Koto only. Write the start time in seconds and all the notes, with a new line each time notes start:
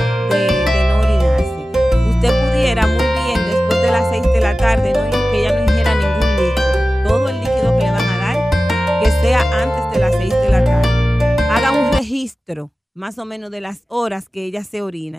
Already playing: C5 D5
0.31 C5
0.49 D5
0.66 E5
2.29 D5
2.82 C5
2.99 A#4
3.35 C5
3.71 F5
5.13 D5
5.68 C5
5.86 B4
6.21 D5
6.57 G5
8.00 D5
8.52 C5
8.70 A#4
9.05 C5
9.40 F5
10.83 D5
11.38 C5
11.56 A#4
11.92 D5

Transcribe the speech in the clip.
de, de, no orinarse. Usted pudiera muy bien después de las seis de la tarde no, que ella no ingiera ningún líquido. Todo el líquido que le van a dar que sea antes de las 6 de la tarde. Haga un registro más o menos de las horas que ella se orina.